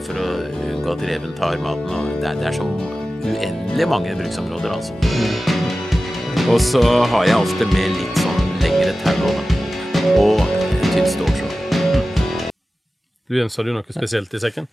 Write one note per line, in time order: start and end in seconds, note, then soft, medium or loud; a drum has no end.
0.00 0.52 D2 medium
0.00 0.52 B3 soft
0.00 0.31 D4 soft
0.00 0.75 F#4 medium
0.08 0.47 D2 medium
0.08 0.31 D3 medium
0.08 0.31 B3 medium
0.08 0.31 D4 medium
0.08 0.29 F#4 medium
0.30 0.52 B3 soft
0.30 0.53 D4 soft
0.30 0.53 F#4 soft
0.52 1.42 D2 medium
0.52 0.92 D2 medium
0.52 0.75 D3 medium
0.52 0.76 B3 medium
0.52 0.75 D4 medium
0.52 0.74 F#4 medium
0.75 0.97 B3 soft
0.75 0.98 D4 soft
0.75 0.98 F#4 soft
0.98 1.17 D2 medium
0.98 1.21 D3 medium
0.98 1.21 B3 medium
0.98 1.20 D4 medium
0.98 1.18 F#4 medium
1.19 1.43 B3 soft
1.19 1.43 D4 soft
1.19 1.43 F#4 soft
1.42 3.23 D2 medium
1.42 1.82 D2 medium
1.42 1.65 D3 medium
1.42 1.66 A3 medium
1.42 1.66 D4 medium
1.42 1.64 F#4 medium
1.65 1.87 A3 soft
1.65 1.88 D4 medium
1.65 1.88 F#4 medium
1.88 2.27 D2 medium
1.88 2.11 D3 medium
1.88 2.11 A3 medium
1.88 2.11 D4 medium
1.88 2.09 F#4 medium
2.10 2.34 A3 soft
2.10 2.34 D4 soft
2.10 2.33 F#4 medium
2.33 2.71 D2 medium
2.33 2.78 A2 medium
2.33 2.56 D3 medium
2.33 2.56 A3 medium
2.33 2.56 D4 medium
2.33 2.55 F#4 medium
2.56 2.78 A3 soft
2.56 2.79 D4 soft
2.56 2.78 F#4 soft
2.78 2.97 D2 medium
2.78 3.01 D3 medium
2.78 3.01 A3 medium
2.78 3.00 D4 medium
2.78 2.99 F#4 medium
3.00 3.22 A3 soft
3.00 3.23 D4 soft
3.00 3.23 F#4 soft
3.22 3.61 A1 medium
3.22 3.45 A2 medium
3.22 3.45 E3 medium
3.22 3.46 A3 medium
3.22 3.46 C#4 medium
3.22 3.44 E4 medium
3.45 3.68 A3 soft
3.45 3.68 C#4 soft
3.45 3.68 E4 soft
3.68 4.06 A1 medium
3.68 3.90 A2 medium
3.68 3.91 E3 medium
3.68 3.91 A3 medium
3.68 3.91 C#4 medium
3.68 3.89 E4 medium
3.90 4.12 A3 soft
3.90 4.80 C#4 soft
3.90 4.13 E4 soft
4.12 4.51 A1 medium
4.12 5.00 E2 medium
4.12 4.35 E3 medium
4.12 4.25 G3 medium
4.12 4.35 A3 medium
4.12 4.35 C#4 medium
4.12 4.33 E4 medium
4.25 5.03 A3 soft
4.34 4.57 A3 soft
4.34 4.58 C#4 soft
4.34 4.57 E4 soft
4.57 4.78 A1 medium
4.57 4.80 A2 medium
4.57 4.80 E3 medium
4.57 4.80 A3 medium
4.57 4.80 C#4 medium
4.57 4.78 E4 medium
4.79 5.01 B1 medium
4.79 5.03 A3 soft
4.79 5.03 C#4 soft
4.79 5.02 E4 soft
5.02 5.40 B1 loud
5.02 5.25 B2 medium
5.02 5.25 F#3 medium
5.02 5.25 B3 medium
5.02 5.25 D4 medium
5.02 8.57 F#4 medium
5.02 5.23 F#4 loud
5.02 8.57 D5 medium
5.02 6.80 B5 medium
5.02 kick loud
5.02 crash loud
5.24 5.47 B3 medium
5.24 5.48 D4 medium
5.24 5.47 F#4 medium
5.24 ride medium
5.47 5.85 F#2 loud
5.47 5.70 B2 medium
5.47 5.70 F#3 medium
5.47 5.70 B3 loud
5.47 5.71 D4 medium
5.47 5.68 F#4 loud
5.47 snare loud
5.47 ride medium
5.70 5.92 B3 medium
5.70 5.93 D4 medium
5.70 5.92 F#4 medium
5.70 ride medium
5.92 6.11 F#2 loud
5.92 6.15 F#3 medium
5.92 6.15 B3 medium
5.92 6.15 D4 medium
5.92 6.14 F#4 medium
5.92 kick loud
5.92 ride medium
6.03 snare soft
6.14 6.34 B1 medium
6.14 6.38 B3 soft
6.14 6.38 D4 medium
6.14 6.37 F#4 medium
6.14 ride medium
6.37 6.75 B2 loud
6.37 6.60 B2 medium
6.37 6.60 F#3 loud
6.37 6.60 B3 loud
6.37 6.60 D4 loud
6.37 6.58 F#4 loud
6.37 snare loud
6.37 ride medium
6.59 6.82 B3 soft
6.59 6.83 D4 medium
6.59 6.82 F#4 medium
6.59 kick medium
6.59 ride medium
6.81 7.20 B1 loud
6.81 7.04 B2 medium
6.81 7.04 F#3 medium
6.81 7.05 B3 medium
6.81 7.05 D4 loud
6.81 7.03 F#4 loud
6.81 8.58 C#6 medium
6.81 kick loud
6.81 ride medium
7.04 7.26 B3 medium
7.04 7.27 D4 medium
7.04 7.26 F#4 medium
7.04 ride medium
7.26 7.65 F#2 loud
7.26 7.49 B2 loud
7.26 7.49 F#3 loud
7.26 7.49 B3 loud
7.26 7.49 D4 loud
7.26 7.47 F#4 loud
7.26 snare loud
7.26 ride loud
7.48 7.71 B3 medium
7.48 7.72 D4 medium
7.48 7.71 F#4 medium
7.48 ride medium
7.71 7.90 F#2 loud
7.71 7.94 F#3 medium
7.71 7.94 B3 medium
7.71 7.94 D4 medium
7.71 7.92 F#4 medium
7.71 kick loud
7.71 ride loud
7.83 snare soft
7.93 8.12 B1 loud
7.93 8.16 B3 medium
7.93 8.16 D4 medium
7.93 8.15 F#4 medium
7.93 ride medium
8.16 8.54 G1 medium
8.16 8.38 B2 medium
8.16 8.39 F#3 loud
8.16 8.39 B3 loud
8.16 8.38 D4 loud
8.16 8.37 F#4 medium
8.16 snare loud
8.16 ride loud
8.28 snare soft
8.38 8.61 B3 medium
8.38 8.61 D4 medium
8.38 8.60 F#4 medium
8.38 kick medium
8.38 ride medium
8.60 8.99 F#1 loud
8.60 8.83 F#2 medium
8.60 8.83 C#3 loud
8.60 8.84 F#3 medium
8.60 8.83 A3 loud
8.60 8.83 C#4 loud
8.60 12.50 F#4 medium
8.60 8.81 F#4 loud
8.60 12.14 C#5 medium
8.60 12.14 A5 medium
8.60 kick loud
8.60 ride loud
8.82 9.05 A3 medium
8.82 9.06 C#4 medium
8.82 9.05 F#4 medium
8.82 ride medium
9.05 9.43 C#2 loud
9.05 9.27 F#2 medium
9.05 9.28 C#3 medium
9.05 9.28 F#3 loud
9.05 9.28 A3 loud
9.05 9.27 C#4 loud
9.05 9.26 F#4 loud
9.05 snare loud
9.05 ride medium
9.27 9.48 F#3 medium
9.27 9.49 A3 medium
9.27 9.50 C#4 medium
9.27 9.49 F#4 medium
9.27 ride medium
9.49 9.69 C#2 loud
9.49 9.72 F#3 medium
9.49 9.72 A3 medium
9.49 9.71 C#4 medium
9.49 9.70 F#4 medium
9.49 kick loud
9.49 ride medium
9.71 9.93 F#3 medium
9.71 9.94 A3 medium
9.71 9.94 C#4 medium
9.71 9.94 F#4 medium
9.71 ride medium
9.94 10.16 F#2 medium
9.94 10.32 F#2 medium
9.94 10.17 C#3 medium
9.94 10.17 F#3 medium
9.94 10.16 A3 loud
9.94 10.15 C#4 loud
9.94 10.13 F#4 loud
9.94 snare loud
9.94 ride medium
10.06 snare soft
10.15 10.38 F#3 soft
10.15 10.38 A3 medium
10.15 10.39 C#4 medium
10.15 10.38 F#4 medium
10.15 kick medium
10.15 ride medium
10.38 10.76 F#1 loud
10.38 10.61 F#2 medium
10.38 10.61 C#3 medium
10.38 10.61 F#3 loud
10.38 10.61 A3 loud
10.38 10.61 C#4 loud
10.38 10.59 F#4 loud
10.38 kick loud
10.38 ride medium
10.61 10.84 F#3 medium
10.61 10.84 A3 medium
10.61 10.84 C#4 medium
10.61 10.83 F#4 medium
10.61 ride medium
10.72 kick medium
10.83 11.21 C#2 loud
10.83 11.06 F#2 medium
10.83 11.06 C#3 medium
10.83 11.06 F#3 loud
10.83 11.07 A3 loud
10.83 11.06 C#4 loud
10.83 11.04 F#4 medium
10.83 snare loud
10.83 ride medium
11.05 11.26 F#3 medium
11.05 11.27 A3 medium
11.05 11.28 C#4 medium
11.05 11.28 F#4 medium
11.05 ride medium
11.27 11.46 C#2 loud
11.27 11.50 F#3 medium
11.27 11.50 A3 medium
11.27 11.49 C#4 medium
11.27 11.48 F#4 medium
11.27 kick loud
11.27 ride loud
11.49 11.69 F#1 medium
11.49 11.72 F#3 soft
11.49 11.73 A3 medium
11.49 11.73 C#4 medium
11.49 11.72 F#4 medium
11.49 ride medium
11.72 12.10 F#2 medium
11.72 11.95 F#2 medium
11.72 11.95 C#3 loud
11.72 11.95 F#3 medium
11.72 11.96 A3 medium
11.72 11.95 C#4 loud
11.72 11.93 F#4 loud
11.72 snare loud
11.72 ride loud
11.94 12.17 F#3 medium
11.94 12.17 A3 medium
11.94 12.17 C#4 medium
11.94 12.17 F#4 medium
11.94 kick medium
11.94 ride medium
12.16 12.50 E1 loud
12.16 12.39 E2 medium
12.16 12.39 B2 medium
12.16 12.39 E3 loud
12.16 12.39 B3 loud
12.16 12.39 E4 medium
12.16 12.37 F#4 loud
12.16 12.50 E5 medium
12.16 12.50 B5 medium
12.16 kick loud
12.16 ride loud
12.38 12.50 E3 soft
12.38 12.50 B3 medium
12.38 12.50 E4 medium
12.38 12.50 F#4 medium
12.38 ride medium